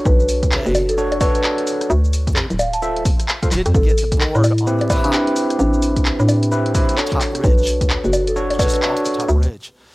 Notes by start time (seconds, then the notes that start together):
Already playing: D4 F#4 A4 C#5
0.05 B1 B4, kick, cabasa
0.20 B4, cabasa
0.29 open hi-hat, cabasa
0.43 D2, kick, closed hi-hat, cabasa
0.52 clap, cabasa
0.66 F#1 F#4, cabasa
0.75 open hi-hat, high bongo, cabasa
0.89 A4, closed hi-hat, cabasa
0.98 D4 F#4 A4 C#5, cabasa
1.12 closed hi-hat, high bongo
1.21 D4 F#4 A4 B4 C#5, kick, open hi-hat, high bongo, cabasa
1.35 B4, cross-stick, closed hi-hat, cabasa
1.44 D4 F#4 A4 C#5, clap, cabasa
1.58 closed hi-hat
1.67 open hi-hat, cabasa
1.81 cross-stick, closed hi-hat, cabasa
1.90 D2, cabasa
2.04 cabasa
2.13 open hi-hat, cabasa
2.27 F2, kick, closed hi-hat, cabasa
2.36 clap, cabasa
2.50 D1, closed hi-hat, cabasa
2.59 F5, open hi-hat, high bongo, cabasa
2.73 A5, closed hi-hat, cabasa
2.82 F4 A4 C5 E5 A5, cabasa
2.97 closed hi-hat
3.05 kick, open hi-hat, cabasa
3.20 cross-stick, closed hi-hat, cabasa
3.29 clap, cabasa
3.43 F4 A4 C5 F5, kick, closed hi-hat, cabasa
3.52 D1, clap, open hi-hat, cabasa
3.66 F2, cross-stick, closed hi-hat, cabasa
3.75 A1 A4, kick, cabasa
3.89 A4, cabasa
3.98 open hi-hat, cabasa
4.12 C2, kick, closed hi-hat, cabasa
4.21 clap, cabasa
4.35 A2 E4, cabasa
4.44 open hi-hat, high bongo, cabasa
4.58 closed hi-hat, cabasa
4.67 C4 E4 G4 B4, cabasa
4.81 closed hi-hat, high bongo
4.90 C4 E4 G4 B4, kick, open hi-hat, high bongo, cabasa
5.04 D4, cross-stick, closed hi-hat, cabasa
5.13 C4 D4 E4 G4 B4, clap, cabasa
5.27 closed hi-hat
5.36 open hi-hat, cabasa
5.50 cross-stick, closed hi-hat, cabasa
5.59 A1 D4, cabasa
5.73 D4, cabasa
5.82 open hi-hat, cabasa
5.96 C2, kick, closed hi-hat, cabasa
6.05 clap, cabasa
6.20 A2 D4, cabasa
6.29 open hi-hat, high bongo, cabasa
6.43 closed hi-hat, cabasa
6.51 C4 E4 G4 B4, cabasa
6.66 closed hi-hat
6.75 C4 E4 G4 B4, kick, open hi-hat, cabasa
6.89 cross-stick, closed hi-hat, cabasa
6.98 D4 F#4 A4 C#5, clap, cabasa
7.12 kick, closed hi-hat
7.21 clap, open hi-hat, cabasa
7.35 cross-stick, closed hi-hat, cabasa
7.44 B1 B4, kick, cabasa
7.58 B4, cabasa
7.67 open hi-hat, cabasa
7.81 D2, kick, closed hi-hat, cabasa
7.90 clap, cabasa
8.04 F#1 F#4, cabasa
8.13 open hi-hat, high bongo, cabasa
8.27 A4, closed hi-hat, cabasa
8.36 D4 F#4 A4 C#5, cabasa
8.50 closed hi-hat, high bongo
8.59 D4 F#4 A4 B4 C#5, kick, open hi-hat, high bongo, cabasa
8.73 B4, cross-stick, closed hi-hat, cabasa
8.82 D4 F#4 A4 C#5, clap, cabasa
8.97 closed hi-hat
9.05 open hi-hat, cabasa
9.20 cross-stick, closed hi-hat, cabasa
9.28 D2, cabasa
9.43 closed hi-hat, cabasa